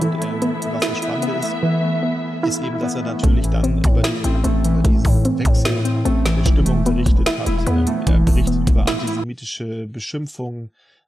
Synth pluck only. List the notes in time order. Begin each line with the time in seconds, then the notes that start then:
0.02 E3
0.42 B3
0.83 E4
1.23 B3
1.63 E3
2.03 B3
2.43 E4
2.83 B3
3.23 A3
3.63 C4
4.04 E4
4.44 C4
4.84 A3
5.25 C4
5.65 E4
6.05 C4
6.46 E3
6.86 B3
7.27 E4
7.67 B3
8.07 E3
8.47 B3
8.87 E4